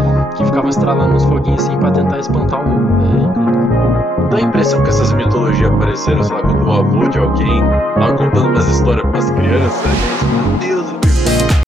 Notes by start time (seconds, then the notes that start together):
Already playing: C#2 F3 C4 D#4 G#4 D#5 G#5
0.05 C#3 F3 G#3 C4 D#4
0.16 F3 C4 D#4 G#4
0.39 G#2 C#3 F3 G#3 C4 F4 C#5
0.53 C#3
0.62 C#3 F3 C4 D#4
0.67 G#4
0.76 G#2 C#3 F3 G#3 C4 F4
0.87 A#4
1.00 F2
1.11 C#2
1.23 C#3 F3 G#3 C4 D#4
1.47 C#2
1.58 C#3 F3 G#3 A#3 C#4 F4 G#4
1.71 F#2
1.81 F#2
1.94 C#3 F#3 G#3 A#3 F4
2.05 F3 A#3 C#4 G#4
2.28 C#2 C#3 F#3 G#3 A#3 F#4
2.42 F#1
2.51 F3 A#3 C#4
2.56 G#4
2.65 C#2 C#3 G#3 A#3 F#5
2.76 A#2
2.89 F#1
3.12 C#2 C#3 F#3 G#3 A#3 F4
3.23 F#2
3.36 A#2
3.46 C#3 F3 G#3 A#3 C4 C#4 F4 G#4 C5 C6
3.70 A#1 D#5
3.83 C#3 G#3 A#3 C4 F4
3.93 F3 C4 C#4 G#4
4.17 F2 C#3 G#3 A#3 C4 G#4
4.31 A#2
4.41 A#2 F3 C4 C#4 G#4
4.54 G#2 C#3 G#3 A#3 G#4 A#4
4.65 C#5
4.78 C#2
4.88 G#1
5.01 C#3 G#3 A#3 C4 F4
5.12 F#3 C#4 D#4 A#4
5.25 G#1
5.36 C#3 F#3 G#3 A#3 D#4
5.49 G#1
5.59 G#1
5.72 C#3 F#3 G#3 A#3 D#4
5.82 F#3 C#4 D#4 A#4
6.06 D#2 C#3 F#3 G#3 A#3 F4
6.20 G#2
6.30 F#3 C#4 D#4 A#4
6.43 F#1 C#3 F#3 G#3 A#3 F4
6.54 C#2
6.67 G#2
6.90 C#3 F#3 G#3 A#3 D#4
7.01 C#3 F3 C4 D#4 G#4
7.14 C#2
7.25 C#3 F3 G#3 C4 D#4
7.48 C#2 D#5
7.61 C#3 F3 G#3 C4 D#4
7.71 F3 C4 D#4 G#4
7.95 G#2 C#3 F3 G#3 C4 F4 C#5
8.09 C#3
8.18 C#3 F3 C4 D#4
8.23 G#4
8.32 G#2 C#3 F3 G#3 C4 F4
8.43 A#4
8.56 F2
8.67 C#2
8.79 C#3 F3 G#3 C4 D#4
9.04 C#2
9.13 C#3 F3 G#3 A#3 C#4 F4 G#4, noise sweep
9.27 F#2
9.37 F#2
9.50 C#3 F#3 G#3 A#3 F4
9.60 F3 A#3 C#4 G#4
9.84 C#2 C#3 F#3 G#3 A#3 F#4
9.98 F#1
10.07 F3 A#3 C#4
10.12 G#4
10.21 C#2 C#3 F#3 G#3 A#3 F#4
10.32 A#2
10.45 F#1 C#3 F#3 G#3 A#3 D#4
11.02 C#3 F3 G#3 A#3 C4 C#4 F4 G#4 C5 C6, kick, closed hi-hat, crash
11.15 A#1 C4 C#4 G#4, closed hi-hat
11.26 A#1 F3 C4 C#4 G#4 D#5, open hi-hat
11.39 C#3 G#3 A#3 C4 F4, closed hi-hat
11.50 C4 C#4 G#4, kick, clap, closed hi-hat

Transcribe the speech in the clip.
Que ficavam estralando uns foguinhos assim pra tentar espantar o lobo. É incrível. Não dá a impressão que essas mitologias apareceram, sei lá, quando o avô de alguém tava contando umas histórias pra umas crianças, e aí eles falam, meu Deus, é verdade.